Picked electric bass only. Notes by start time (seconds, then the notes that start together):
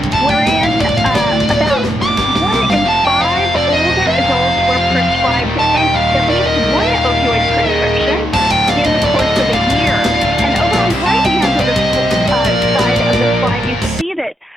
0.12 D1
0.46 F1
0.63 A1
0.80 D1
0.98 A1
1.14 G1
1.31 D2
1.49 D1
1.83 F1
2.01 F#1
2.18 G1
2.35 D1
2.52 C2
2.69 G1
2.87 F1
3.04 F1
3.20 F1
3.37 F1
3.55 F1
3.72 F1
3.89 D#1
4.05 F1
4.22 F1
4.57 F1
4.74 F1
4.90 F2
5.08 F1
5.26 D#1
5.44 D#1
5.60 D#1
5.77 D#1
5.94 D#1
6.11 D#1
6.28 D#1
6.45 D#1
6.62 C2
6.80 D#1
6.96 D#1
7.31 D#1
7.48 D#1
7.65 D#2
7.82 D#1
8.00 C#2
8.33 D1
8.51 D1
8.68 D1
8.85 D1
9.02 D1
9.19 D1
9.37 C2
9.54 D1
9.70 D1
10.06 D1
10.22 D1
10.39 D2
10.56 D1
10.74 A#1
10.90 C2
11.08 C2
11.25 C2
11.42 C2
11.59 C2
11.76 C2
11.93 C2
12.10 A#1
12.28 C2
12.45 A#1
12.80 A#1
12.96 A#1
13.13 A#2
13.30 A#1
13.48 G1
13.82 D1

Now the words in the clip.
wherein uh, about one in five older adults were prescribed an, at least one opioid prescription in the course of a year. And over on the right hand of the sl- uh, side of the slide, you see that